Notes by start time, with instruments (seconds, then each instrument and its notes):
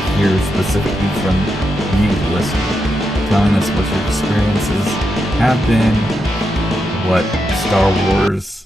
Already playing: distorted electric guitar G2 D3 G3 D4
0.07 picked electric bass G1, distorted electric guitar G2 D3, kick, crash
0.23 picked electric bass G1, distorted electric guitar G2 D3, snare
0.38 picked electric bass G1, distorted electric guitar G2 D3, kick, open hi-hat
0.55 picked electric bass G1, distorted electric guitar G2 D3, snare
0.69 picked electric bass G1, distorted electric guitar G2 D3, kick, open hi-hat
0.86 picked electric bass G2, distorted electric guitar G2 D3, snare
0.92 kick
0.98 picked electric bass G1, distorted electric guitar G2 G3, kick, open hi-hat
1.02 distorted electric guitar G2 D3
1.16 picked electric bass G1, distorted electric guitar G2 D3 G3, snare
1.31 picked electric bass G1, distorted electric guitar G2 D3, kick, open hi-hat
1.47 picked electric bass G1, distorted electric guitar G2 D3, snare
1.62 picked electric bass G1, distorted electric guitar G2 D3, kick, open hi-hat
1.77 distorted electric guitar G2 D3, picked electric bass G2, snare
1.93 picked electric bass B1, distorted electric guitar G2 D3, kick, open hi-hat
2.08 picked electric bass G1, distorted electric guitar G2 D3, snare
2.16 kick
2.24 picked electric bass E2, distorted electric guitar G2 D3 G3, kick, open hi-hat
2.39 picked electric bass C#2, distorted electric guitar G2 D3, snare
2.51 picked electric bass D2, distorted electric guitar D3 A3, kick, crash
2.56 distorted electric guitar D3 A3 D4
2.69 picked electric bass D2, distorted electric guitar D3 A3, snare
2.85 picked electric bass D2, distorted electric guitar D3 A3, kick, open hi-hat
3.01 picked electric bass D2, distorted electric guitar D3 A3, snare
3.15 picked electric bass D2, distorted electric guitar D3 A3, kick, open hi-hat
3.31 picked electric bass D3, distorted electric guitar D3 A3, snare
3.39 kick
3.46 picked electric bass D2, distorted electric guitar D3 A3, kick, open hi-hat
3.61 picked electric bass D2, distorted electric guitar D3 A3 D4, snare
3.76 picked electric bass D2, distorted electric guitar D3 A3 D4, kick, open hi-hat
3.92 picked electric bass D2, distorted electric guitar D3 A3, snare
4.07 picked electric bass D2, distorted electric guitar D3 A3, kick, open hi-hat
4.23 picked electric bass D3, distorted electric guitar D3 A3, snare
4.38 picked electric bass F#2, distorted electric guitar D3 A3, kick, open hi-hat
4.54 picked electric bass D2, distorted electric guitar D3 A3, snare
4.63 kick
4.70 picked electric bass F#1, distorted electric guitar D3 A3, kick, open hi-hat
4.84 picked electric bass G1, distorted electric guitar G2, snare
4.89 distorted electric guitar G2 D3 G3
5.01 picked electric bass G1, distorted electric guitar G2 D3, kick, crash
5.16 picked electric bass G1, distorted electric guitar G2 D3, snare
5.32 picked electric bass G1, distorted electric guitar G2 D3, kick, open hi-hat
5.48 picked electric bass G1, distorted electric guitar G2 D3, snare
5.63 picked electric bass G1, distorted electric guitar G2 D3, kick, open hi-hat
5.79 picked electric bass G2, distorted electric guitar G2 D3, snare
5.87 kick
5.94 picked electric bass G1, distorted electric guitar G2 D3 G3, kick, open hi-hat
6.10 picked electric bass B1, distorted electric guitar G2 D3, snare
6.25 picked electric bass A1, distorted electric guitar A2 E3 A3, kick, open hi-hat
6.40 picked electric bass A1, distorted electric guitar A2 E3, snare
6.55 picked electric bass A1, distorted electric guitar A2 E3, kick, open hi-hat
6.71 picked electric bass F#1, distorted electric guitar A2, snare
6.75 distorted electric guitar E3
6.89 distorted electric guitar A2 E3
7.04 distorted electric guitar A2 E3
7.18 distorted electric guitar A2 E3, overdriven electric guitar C#5, snare
7.32 distorted electric guitar A2 E3 A3, overdriven electric guitar E5, floor tom
7.49 picked electric bass G1, distorted electric guitar G2 D3 G3, overdriven electric guitar F#5, kick, crash
7.65 picked electric bass G1, distorted electric guitar G2 D3 G3, overdriven electric guitar F#5, snare
7.77 picked electric bass G1, distorted electric guitar G2 D3 G3, overdriven electric guitar F#5, kick, ride
7.82 distorted electric guitar G3
7.96 picked electric bass G1, distorted electric guitar G2 D3 G3, overdriven electric guitar G5, snare
8.10 picked electric bass G1, distorted electric guitar G2 D3 G3, kick, ride